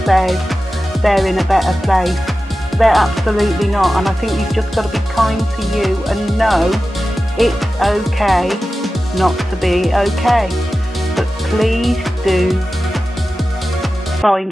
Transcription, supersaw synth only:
\new Staff \with { instrumentName = "Supersaw synth" } { \time 4/4 \key ees \minor \tempo 4 = 135 <ges'' bes''>16 r16 <ees'' ges''>16 r16 <des'' f''>8 r16 <ees'' ges''>8 r16 <f'' aes''>8 r16 <ges'' bes''>8 r16 | <f'' aes''>8 r16 <f'' aes''>8 r16 <f'' aes''>16 r16 <f'' aes''>8 r16 <des'' f''>8 r16 <f'' aes''>16 r16 | <aes'' ces'''>16 r16 <f'' aes''>16 r16 <des'' f''>8 r16 <f'' aes''>8 r16 <f'' aes''>8 r16 <des'' f''>8 r16 | <des'' f''>8 r16 <des'' f''>8 r16 <des'' f''>16 r16 <des'' f''>8 r16 <bes' ees''>8 r16 <des'' f''>16 r16 |
<f'' aes''>16 r16 <des'' f''>16 r16 <bes' ees''>8 r16 <bes' des''>8 r16 <des' bes'>8 r16 <des' bes'>8 r16 | <ges' ees''>8 r16 <ges' ees''>8 r16 <ges' ees''>16 r16 <ges' ees''>8 r16 <bes' des''>8 r16 <ges' ees''>16 r16 | <ees'' ges''>16 r16 <ges' ees''>16 r16 <bes' des''>8 r16 <ges' ees''>8 r16 <ges' ees''>8 r16 <bes' des''>8 r16 | <ees'' ges''>8 r16 <ees'' ges''>8 r16 <ees'' ges''>16 r16 <ees'' ges''>8 r16 <des'' f''>8 r16 <ees'' ges''>16 r16 | }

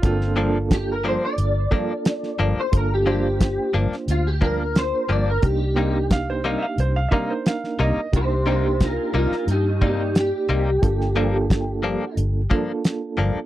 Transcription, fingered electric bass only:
\new Staff \with { instrumentName = "Fingered electric bass" } { \clef bass \time 4/4 \key g \minor \tempo 4 = 89 g,,2 g,,8 r4 g,,16 r16 | g,,4. g,,16 r16 d,4. g,,8 | c,2 c,8 r4 c,16 r16 | c,4. c,16 r16 g,4. c,8 |
g,,2 g,,8 r4 g,,16 r16 | }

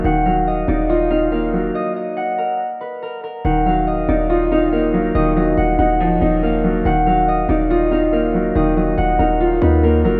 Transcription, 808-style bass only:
\new Staff \with { instrumentName = "808-style bass" } { \clef bass \time 4/4 \key ees \minor \tempo 4 = 141 ees,,4. ees,,2~ ees,,8 | r1 | ees,,4 d,,16 ees,,16 ees,,2~ ees,,8 | ees,,4 ees,,8 ees,,4 ees,,4. |
ees,,4. ees,,2~ ees,,8 | ees,,4 ees,,8 ees,,4 ees,4 ges,,8 | }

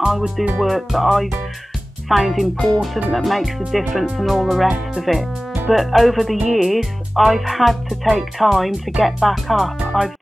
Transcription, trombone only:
\new Staff \with { instrumentName = "Trombone" } { \time 4/4 \key a \minor \tempo 4 = 71 g8 b4 r4. d'4 | c'2 b4 a8 r8 | g8 b4 r4. d'4 | }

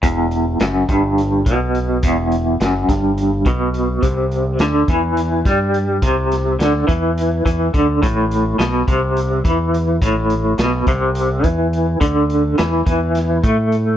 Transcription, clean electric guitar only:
\new Staff \with { instrumentName = "Clean electric guitar" } { \clef bass \time 7/8 \key e \minor \tempo 4 = 105 e,4 fis,8 g,4 b,4 | e,4 fis,8 g,4 b,4 | c4 d8 e4 g4 | c4 d8 e4 e8 d8 |
a,4 b,8 c4 e4 | a,4 b,8 c4 e4 | d4 e8 e4 a4 | }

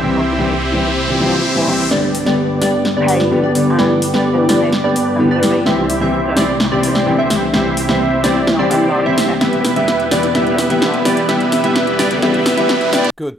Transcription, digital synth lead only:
\new Staff \with { instrumentName = "Digital synth lead" } { \time 4/4 \key g \major \tempo 4 = 128 r1 | d''8. d''8. d''16 r8 d''4 d''8 r16 | d''8. d''8. d''16 r8 d''4 d''8 r16 | e''8. e''8. d''16 r8 d''4 e''8 r16 |
e''8. e''8. d''16 r8 d''4 e''8 r16 | e''8. e''8. d''16 r16 e''8. e''8. d''16 r16 | e''8. e''8. d''16 r16 e''8. e''8. d''16 r16 | }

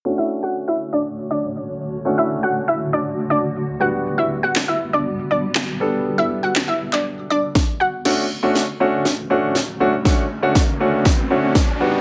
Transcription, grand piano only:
\new Staff \with { instrumentName = "Grand piano" } { \time 4/4 \key d \major \tempo 4 = 120 <a cis' d' fis'>1 | <a cis' d' fis'>2.~ <a cis' d' fis'>8 <g b d' fis'>8~ | <g b d' fis'>2.~ <g b d' fis'>8 <g b d' a'>8~ | <g b d' a'>2. r4 |
<a cis' d' fis'>16 r8 <a cis' d' fis'>16 r8 <a cis' d' fis'>8 r8 <a cis' d' fis'>8 r8 <a cis' d' fis'>16 r16 | <a cis' d' fis'>16 r8 <a cis' d' fis'>16 r8 <a cis' d' fis'>8 r8 <a cis' d' fis'>8 r8 <g b d' fis'>8 | }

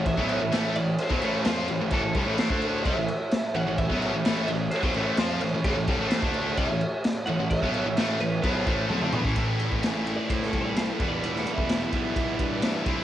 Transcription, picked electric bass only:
\new Staff \with { instrumentName = "Picked electric bass" } { \clef bass \time 4/4 \key a \dorian \tempo 4 = 129 a,,16 b,,8 a,,16 a,,8 a,,8 r16 b,,16 a,,8 f,8 a,,16 a,,16 | a,,16 a,,16 c,16 a,,8 d,8. c,16 a,,16 r4 a,,16 a,,16~ | a,,16 b,,8 a,,16 a,,8 a,,8 r16 b,,16 a,,8 f,8 a,,16 a,,16 | a,,16 a,,16 c,16 a,,8 d,8. c,16 a,,16 r4 a,,16 a,,16~ |
a,,16 b,,8 a,,16 a,,8 a,,8 b,,8 a,,8 d,16 f,16 e,16 a,,16 | a,,8. a,,4~ a,,16 a,8 c,4 e,,8~ | e,,8. e,,8. b,,8 b,,8 g,4 c,8 | }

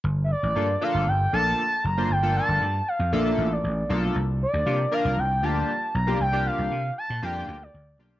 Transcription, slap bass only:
\new Staff \with { instrumentName = "Slap bass" } { \clef bass \time 4/4 \key g \dorian \tempo 4 = 117 g,,8. a,,16 g,8 r16 g,,16 g,,8 bes,,8 r8 fis,,8 | g,,8. g,,16 g,8 r16 f,16 bes,,8 a,,8 a,,8 b,,8 | c,8. d,16 c8 r16 c,16 c,8 d,8 r8 b,,8 | c,8. c,16 c8 r16 bes,16 f,8 d,8 d,8 b,,8 | }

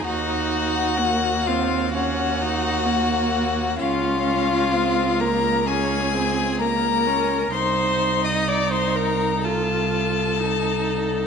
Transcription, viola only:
\new Staff \with { instrumentName = "Viola" } { \time 4/4 \key bes \minor \tempo 4 = 64 ees'4 bes8 c'8 des'8 ees'8 bes4 | des'4 c'8 bes8 des'8 c'8 bes8 des'8 | ees'2 f'4 ees'4 | }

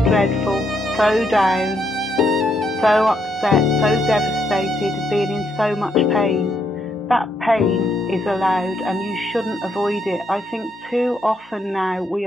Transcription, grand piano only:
<<
  \new Staff \with { instrumentName = "Grand piano" } { \time 4/4 \key bes \major \tempo 4 = 60 <c' ees' g' bes'>2 r8 <c' ees' g' a'>4. | <c' d' fis' a'>2 r8 <c' d' fis' a'>4. | <bes d' f' bes'>1 | }
  \new Staff \with { instrumentName = "Grand piano" } { \clef bass \time 4/4 \key bes \major <c, g,>1 | <d, a,>1 | bes,,1 | }
>>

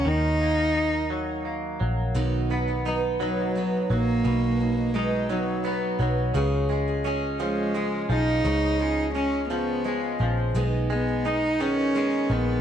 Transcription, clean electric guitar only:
\new Staff \with { instrumentName = "Clean electric guitar" } { \clef bass \time 6/8 \key des \mixolydian \tempo 4. = 57 <ees ges bes ees'>8 bes8 ees'8 ges8 bes8 ges8 | r8 b8 dis'8 fis4 fis8 | b,4 dis'8 fis8 b8 fis8 | des8 aes8 des'8 f8 aes8 f8 |
des8 aes8 des'8 f8 aes8 f8 | r8 aes8 ees'8 ees8 aes8 ees8 | }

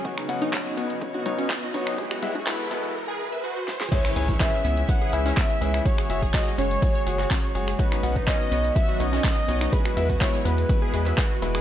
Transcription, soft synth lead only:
\new Staff \with { instrumentName = "Soft synth lead" } { \time 4/4 \key cis \minor \tempo 4 = 124 r1 | r1 | cis''4 e''4 fis''8 e''4. | cis''4 dis''8 cis''2 r8 |
b'4 dis''4 e''8 dis''4. | b'4 cis''8 b'2 r8 | }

